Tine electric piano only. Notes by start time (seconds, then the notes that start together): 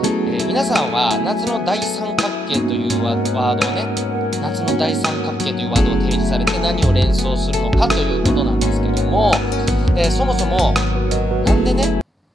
Already playing: F#4 B4
0.03 A3 B3 C#4 E4
0.07 G#4
2.52 A#3 B3 C#4 D#4
2.57 F#4
4.68 A#3 B3 C#4 D#4 F#4
5.74 A3 B3 C#4 E4
5.79 G#4
7.74 C#4 F#4
7.91 E4 A4
8.10 F#4 B4
8.24 A#3 B3 C#4 D#4
8.29 F#4
10.95 F#4 B4
11.12 A#4 D#5
11.31 F#4 B4
11.45 A3 B3 C#4 E4
11.50 G#4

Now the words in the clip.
えー皆さんは、夏の大三角形というワードをね、夏の大三角形というワードを提示されて何を連想するのかということなんですけども、えーそもそも、なんでね、